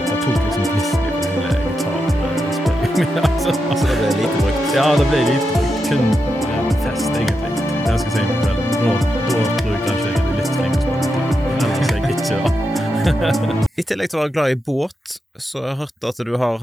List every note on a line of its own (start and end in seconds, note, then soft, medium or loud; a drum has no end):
0.00 0.93 F3 medium
0.00 1.86 D4 medium
0.00 1.86 A#4 medium
0.00 3.23 D5 medium
0.00 riser medium
0.07 0.32 D4 medium
0.07 shaker medium
0.21 shaker soft
0.35 0.48 E4 medium
0.35 kick loud
0.35 shaker soft
0.50 0.63 F4 medium
0.65 0.90 D4 medium
0.65 shaker medium
0.79 shaker soft
0.93 5.55 E3 medium
0.93 1.06 E4 loud
0.93 kick medium
0.93 shaker soft
1.08 1.20 D4 medium
1.22 1.35 D4 medium
1.22 shaker medium
1.29 3.25 C4 medium
1.36 1.49 C4 medium
1.50 1.64 D4 medium
1.50 kick loud
1.50 shaker soft
1.57 4.16 G4 medium
1.65 1.78 C4 medium
1.80 1.92 D4 medium
1.80 shaker medium
1.94 2.06 E4 medium
2.08 2.21 D4 medium
2.08 kick medium
2.08 shaker soft
2.22 2.35 C4 medium
2.37 2.62 D4 medium
2.37 shaker medium
2.52 shaker soft
2.65 2.78 E4 medium
2.65 kick loud
2.65 shaker soft
2.80 2.93 F4 medium
2.94 3.20 D4 medium
2.94 shaker medium
3.23 3.36 E4 loud
3.23 kick loud
3.23 shaker soft
3.38 3.51 C#4 medium
3.52 3.65 D4 medium
3.52 shaker medium
3.66 3.79 C#4 medium
3.81 3.94 D4 medium
3.81 kick loud
3.81 shaker soft
3.85 5.54 C#4 medium
3.85 7.86 A4 medium
3.95 4.08 C#4 medium
4.08 4.23 D4 medium
4.08 5.55 C#5 medium
4.08 shaker medium
4.24 4.37 E4 medium
4.38 4.51 D4 medium
4.38 kick loud
4.38 shaker soft
4.53 4.66 C#4 medium
4.68 4.93 D4 medium
4.68 shaker medium
4.83 shaker soft
4.96 5.09 E4 medium
4.96 kick loud
4.96 shaker soft
5.11 5.24 E4 medium
5.25 5.51 C#4 medium
5.25 shaker medium
5.41 shaker soft
5.55 7.83 D2 medium
5.55 10.17 F3 medium
5.55 5.67 F4 medium
5.55 kick loud
5.55 crash loud
5.55 shaker soft
5.69 5.82 D4 medium
5.76 8.78 C4 medium
5.83 5.96 D4 medium
5.83 shaker medium
5.91 12.48 D5 medium
5.98 6.11 C4 medium
6.12 6.25 D4 medium
6.12 kick loud
6.12 shaker soft
6.27 6.39 C4 medium
6.41 6.54 D4 medium
6.41 shaker medium
6.56 6.68 F4 medium
6.70 6.83 D4 medium
6.70 kick loud
6.70 shaker soft
6.85 6.97 C4 medium
6.99 7.24 D4 medium
6.99 shaker medium
7.14 shaker soft
7.28 7.41 E4 medium
7.28 finger snap medium
7.28 kick loud
7.28 shaker soft
7.42 7.55 F4 medium
7.57 7.82 D4 medium
7.57 shaker medium
7.85 10.14 A#2 loud
7.85 7.98 F4 loud
7.85 kick loud
7.85 shaker soft
8.00 8.12 D4 medium
8.10 11.09 D4 medium
8.14 8.27 D4 medium
8.14 shaker medium
8.29 8.41 C4 medium
8.43 8.56 D4 medium
8.43 kick loud
8.43 shaker soft
8.57 8.70 C4 medium
8.72 8.85 D4 medium
8.72 shaker medium
8.86 8.99 F4 medium
8.86 10.96 A#4 medium
9.01 9.13 D4 medium
9.01 kick loud
9.01 shaker soft
9.15 9.28 C4 medium
9.29 9.55 D4 medium
9.29 shaker medium
9.45 shaker soft
9.58 9.71 E4 medium
9.58 finger snap medium
9.58 kick loud
9.58 shaker soft
9.72 9.85 F4 medium
9.87 10.12 D4 medium
9.87 shaker medium
10.02 shaker soft
10.15 12.44 C3 medium
10.15 13.66 E3 medium
10.15 10.28 E4 loud
10.15 kick loud
10.15 shaker soft
10.30 12.47 C4 medium
10.30 10.43 D4 medium
10.44 10.57 D4 medium
10.44 shaker medium
10.58 10.71 C4 medium
10.73 10.86 D4 medium
10.73 kick loud
10.73 shaker soft
10.83 11.00 C4 medium
10.83 13.40 G4 medium
11.01 11.14 D4 medium
11.01 shaker medium
11.16 11.29 E4 medium
11.30 11.44 D4 medium
11.30 kick loud
11.30 shaker soft
11.45 11.58 C4 medium
11.60 11.85 D4 medium
11.60 shaker medium
11.75 shaker soft
11.89 12.02 E4 loud
11.89 finger snap medium
11.89 kick loud
11.89 shaker soft
12.03 12.16 F4 medium
12.17 12.43 D4 medium
12.17 shaker medium
12.46 13.66 A2 loud
12.46 12.59 E4 loud
12.46 kick loud
12.46 shaker soft
12.61 12.74 C#4 medium
12.75 12.88 D4 medium
12.75 shaker medium
12.90 13.03 C#4 medium
13.04 13.66 C#4 medium
13.04 13.17 D4 medium
13.04 kick loud
13.04 shaker soft
13.19 13.32 C#4 medium
13.34 13.46 D4 medium
13.34 shaker medium
13.48 13.61 E4 medium
13.48 13.66 A4 medium
13.48 13.66 C#5 medium
13.62 13.66 C#4 medium
13.62 kick loud
13.62 shaker soft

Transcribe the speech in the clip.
da tok liksom gnisten ifra hele gitarspillinga mi. altså. Så det ble lite brukt. Ja, det ble lite brukt, kun eh, på fest, egentlig. Ganske sent på kvelden òg. Da, da tror jeg kanskje jeg er litt flink til å spille gitar, men ellers er jeg ikke det. I tillegg til å være glad i båt, så har jeg hørt at du har